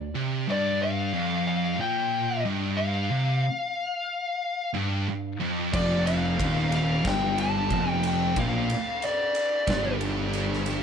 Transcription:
0.15 0.47 C3 loud
0.48 1.12 G2 loud
0.48 0.82 D5 medium
0.83 1.46 F5 loud
1.14 1.78 F2 loud
1.48 1.81 F5 loud
1.79 2.44 A#2 loud
1.79 2.41 G5 loud
2.46 3.10 G2 loud
2.77 4.70 F5 loud
3.12 3.43 C3 loud
4.76 5.07 G2 loud
5.09 5.35 G2 medium
5.41 5.73 F2 loud
5.73 6.35 F1 loud
5.73 6.38 F2 loud
5.73 6.04 D5 loud
5.73 kick loud
5.73 crash loud
6.07 6.74 F5 loud
6.07 ride medium
6.40 7.01 D#1 medium
6.40 7.06 D#2 loud
6.40 kick loud
6.40 ride loud
6.72 7.07 F5 loud
6.72 ride medium
7.05 7.66 G1 loud
7.05 7.70 G2 loud
7.05 7.40 G5 loud
7.05 kick loud
7.05 snare loud
7.05 ride loud
7.38 7.90 A5 loud
7.38 ride medium
7.70 8.32 F1 loud
7.70 8.36 F2 loud
7.70 kick loud
7.70 ride medium
7.90 8.05 G5 loud
8.03 8.38 G5 medium
8.03 ride medium
8.36 8.67 A#1 loud
8.36 8.69 A#2 loud
8.36 9.04 F5 loud
8.36 kick loud
8.36 ride loud
8.70 ride medium
9.02 9.98 D5 medium
9.02 ride medium
9.35 ride medium
9.67 10.82 G1 loud
9.67 10.82 G2 loud
9.67 kick loud
9.67 snare loud
9.67 ride loud
10.01 ride medium
10.33 ride loud
10.53 snare soft
10.66 ride medium

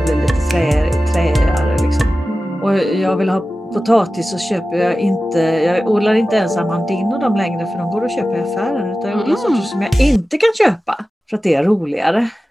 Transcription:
0.00 0.14 C2 loud
0.00 0.49 D3 medium
0.00 3.04 D4 medium
0.00 3.03 F4 medium
0.00 1.83 A4 loud
0.00 1.19 C5 medium
0.00 3.03 C5 medium
0.00 1.26 D5 loud
0.00 3.03 D5 medium
0.00 3.04 F5 medium
0.00 3.04 A5 loud
0.07 1.13 D4 medium
0.07 closed hi-hat medium
0.12 0.27 D2 loud
0.28 0.62 D2 loud
0.28 1.57 C4 medium
0.28 kick medium
0.28 cross-stick loud
0.28 closed hi-hat medium
0.50 1.34 D3 medium
0.50 finger snap loud
0.50 closed hi-hat medium
0.60 0.71 D3 loud
0.71 0.92 D2 loud
0.71 kick loud
0.71 closed hi-hat medium
0.92 1.34 D2 loud
0.92 closed hi-hat medium
1.14 1.77 D4 medium
1.14 closed hi-hat medium
1.35 1.77 D2 loud
1.35 1.56 D3 medium
1.35 3.33 C5 loud
1.35 kick loud
1.35 closed hi-hat medium
1.57 2.20 D3 medium
1.57 closed hi-hat medium
1.78 1.99 D2 loud
1.78 2.84 D4 medium
1.78 closed hi-hat medium
1.99 2.21 D2 loud
1.99 3.07 C4 medium
1.99 kick medium
1.99 cross-stick loud
1.99 closed hi-hat medium
2.21 3.07 D3 medium
2.85 3.07 D4 medium
3.07 3.27 G3 loud
3.07 9.89 A#3 medium
3.07 9.89 F4 medium
3.07 4.85 A4 loud
3.07 6.46 F5 medium
3.07 6.46 G5 medium
3.07 9.89 G5 medium
3.07 9.89 A5 loud
3.07 9.89 A5 medium
3.29 3.91 G3 medium
3.50 4.55 F4 medium
3.71 5.00 A#3 medium
3.93 4.77 G3 medium
4.56 5.20 F4 medium
4.78 4.98 G3 medium
4.78 6.56 A#4 medium
5.00 5.62 G3 medium
5.21 6.27 F4 loud
5.42 6.71 A#3 medium
5.64 6.48 G3 medium
6.06 8.04 C5 medium
6.28 6.92 F4 medium
6.28 8.13 D5 medium
6.49 6.70 G3 medium
6.49 8.27 A4 loud
6.49 9.89 F5 medium
6.72 7.34 G3 medium
6.93 7.99 F4 medium
7.14 8.43 A#3 medium
7.35 8.20 G3 medium
8.00 8.63 F4 medium
8.21 8.42 G3 medium
8.21 10.16 A#4 loud
8.43 9.06 G3 medium
8.65 9.71 F4 medium
8.86 9.93 A#3 medium
9.07 9.93 G3 medium
9.72 9.93 F4 medium
9.92 10.16 G1 loud
9.92 10.16 A#3 medium
9.92 10.16 G4 medium
9.92 10.16 F5 medium
9.92 10.16 A5 medium
9.92 kick loud
9.92 crash medium

